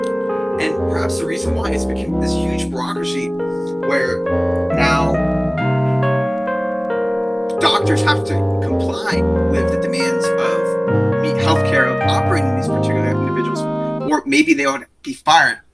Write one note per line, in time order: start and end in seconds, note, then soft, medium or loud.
0.00 2.07 G3 medium
0.00 2.08 A#3 soft
0.00 2.07 C4 medium
0.00 0.29 G#4 medium
0.00 2.07 A4 medium
0.00 2.07 A#4 medium
0.00 0.31 C5 loud
0.29 0.53 G#4 medium
0.53 0.62 F2 soft
0.53 0.94 G4 medium
0.75 1.14 F2 medium
1.43 1.61 D#2 medium
1.63 2.02 C2 medium
2.07 2.70 C#2 medium
2.07 3.34 F3 medium
2.07 3.35 C4 soft
2.07 3.35 D#4 medium
2.96 3.40 G#4 medium
3.39 3.84 A#4 medium
3.83 4.28 C5 medium
4.07 4.15 F2 soft
4.26 4.67 F2 medium
4.26 4.72 C#5 medium
4.70 4.93 C#2 loud
4.70 5.56 D#3 medium
4.70 5.55 E3 soft
4.70 5.55 B3 soft
4.70 5.16 E5 medium
4.96 5.14 C#2 medium
5.14 5.62 B1 medium
5.14 5.60 D#5 medium
5.58 6.23 C3 loud
5.58 9.08 G3 medium
5.58 9.08 A#3 soft
5.58 9.08 D#4 medium
5.58 5.78 F5 loud
6.03 6.44 C#5 loud
6.47 6.92 C5 medium
6.90 7.60 A#4 medium
7.58 7.68 G#2 soft
7.58 7.79 G#4 medium
7.79 8.20 G#2 loud
7.79 8.20 G4 medium
8.25 8.64 G2 medium
8.69 8.89 F2 medium
9.11 9.76 D#2 loud
9.11 9.71 F3 medium
9.11 9.71 G3 soft
9.11 9.72 C#4 medium
9.11 9.36 A#4 medium
9.36 9.57 C5 medium
9.57 9.77 C#5 medium
10.00 10.24 A#4 medium
10.24 10.45 C#5 medium
10.44 10.89 C5 medium
10.87 11.10 G#2 loud
10.87 12.60 C3 medium
10.87 12.60 G3 medium
10.87 12.60 A#3 medium
10.87 11.12 A#4 medium
11.12 11.21 G2 soft
11.12 11.57 C#5 medium
11.34 11.73 G2 medium
11.56 11.75 D#5 loud
11.77 12.00 D#5 medium
12.01 12.19 G2 loud
12.01 12.61 G5 loud
12.23 12.61 G2 medium
12.63 13.29 G#2 medium
12.63 14.09 D#3 medium
12.63 14.09 G#3 medium
12.63 14.09 A#3 medium
12.63 12.73 B3 soft
12.68 13.14 D#4 medium
12.68 14.09 G4 medium
12.73 14.09 C4 medium
13.12 13.57 F4 medium
13.55 13.98 D#4 medium
14.00 14.09 C4 medium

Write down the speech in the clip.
And perhaps the reason why it's become this huge bureaucracy, where now doctors have to comply with the demands of healthcare of operating these particular individuals, or maybe they ought to be fired.